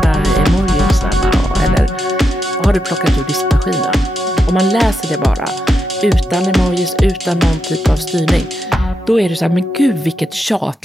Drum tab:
HH |xxoxxxooxxoxxxox|xxoxxxoxxxoxxxox|xxoxxxooxxoxxxox|xxoxxxoxxxoxxxox|
CP |----------------|----------------|----------------|----------------|
SD |----o---o---o---|----o-------o---|----o---o---o---|----o-------o---|
FT |----------------|----------------|----------------|----------------|
BD |o---o---o---o---|o---o---o---o---|o---o---o---o---|o---o---o---o---|

HH |xxoxxxooxxoxxxox|----------------|
CP |----------------|x---------------|
SD |----o---o---o---|----------------|
FT |----------------|o---------------|
BD |o---o---o---o---|o---------------|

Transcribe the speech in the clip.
där emojisarna, eller har du plockat ur diskmaskinen? Om man läser det bara, utan emojis, utan någon typ av styrning, då är det så här, men gud vilket tjat,